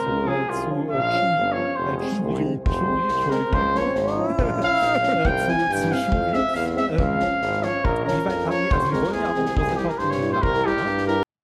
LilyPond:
<<
  \new Staff \with { instrumentName = "Trumpet" } { \time 2/4 \key f \minor \tempo 4 = 139 bes'8 aes'8 f'8 r8 | f''4. des''8 | c''8 aes'8 r4 | c''4. bes'8 |
c''8 des''8 r4 | r8 f''4. | g''8 aes''8 g''8 f''8~ | f''8 e''8 f''8 e''8 |
f''4. des''8 | bes'8 bes'4 des''8 | c''8 bes'8 aes'4 | aes'8 g'16 bes'16 c''16 des''8 c''16 |
bes'8 g'4 bes'8 | }
  \new Staff \with { instrumentName = "Euphonium" } { \time 2/4 \key f \minor r8 des'8 r8 des'8 | r8 des'8 r8 des'8 | r8 c'8 r8 c'8 | r8 c'8 r8 c'8 |
r8 des'8 r8 des'8 | r8 des'8 r8 des'8 | r8 c'8 r8 c'8 | r8 c'8 r8 c'8 |
r8 des'8 r8 des'8 | r8 des'8 r8 des'8 | r8 c'8 r8 c'8 | r8 e'8 r8 e'8 |
r8 e'8 r8 e'8 | }
  \new Staff \with { instrumentName = "Euphonium" } { \clef bass \time 2/4 \key f \minor r8 f8 r8 f8 | r8 f8 r8 f8 | r8 aes8 r8 aes8 | r8 aes8 r8 aes8 |
r8 f8 r8 f8 | r8 f8 r8 f8 | r8 e8 r8 e8 | r8 aes8 r8 aes8 |
r8 f8 r8 f8 | r8 f8 r8 f8 | r8 aes8 r8 aes8 | r8 g8 r8 g8 |
r8 g8 r8 g8 | }
  \new Staff \with { instrumentName = "Tuba" } { \clef bass \time 2/4 \key f \minor des,4 c,4 | bes,,4 g,,4 | f,,4 c,4 | f,,4 c,4 |
des,4 aes,,4 | bes,,4 bes,,4 | c,4 g,4 | f,4 e,4 |
des,4 aes,,4 | bes,,4 f,4 | f,,8 f,8 e,8 c,8 | c,4 g,4 |
c,4 g,4 | }
  \new DrumStaff \with { instrumentName = "Drums" } \drummode { \time 2/4 r4 r4 | r4 r4 | r4 r4 | bd4 sn16 sn16 sn8 |
bd8 sn8 sn16 sn8. | bd8 sn8 sn16 sn16 sn8 | bd16 sn16 sn16 sn16 sn16 sn16 sn16 sn16 | bd8 sn8 sn16 sn16 sn8 |
bd8 sn8 sn16 sn16 sn8 | bd8 sn8 sn16 sn16 sn8 | bd16 sn16 sn16 sn16 sn16 sn16 sn16 sn16 | bd16 sn16 sn16 sn16 sn16 sn16 sn8 |
bd16 sn16 sn16 sn16 sn16 sn16 sn8 | }
>>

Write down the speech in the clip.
zu, äh, zu äh, Chui. Äh, Churi. Churi. Churi, Entschuldigung. äh, zu, zu Shuri. Ähm, wie weit haben die, also die wollen ja auch mit Rosetta auf dem Ding landen, ne?